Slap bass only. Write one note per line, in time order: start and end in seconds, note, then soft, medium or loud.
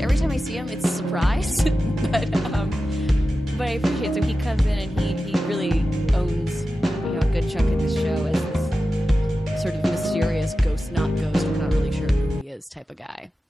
0.00 0.37 C#2 medium
1.22 1.48 C#2 medium
1.59 2.43 G#1 medium
2.54 2.66 G#1 medium
2.72 4.12 C#2 medium
4.22 4.59 C#2 medium
4.59 4.73 G#1 medium
4.97 5.10 G#1 medium
5.71 7.12 G#1 medium
7.22 7.47 G#1 medium
7.59 8.43 D#2 medium
8.54 8.66 D#2 medium
8.72 10.12 G#1 medium
10.22 10.48 G#1 medium
10.97 11.71 G#1 medium
11.71 12.37 C#2 medium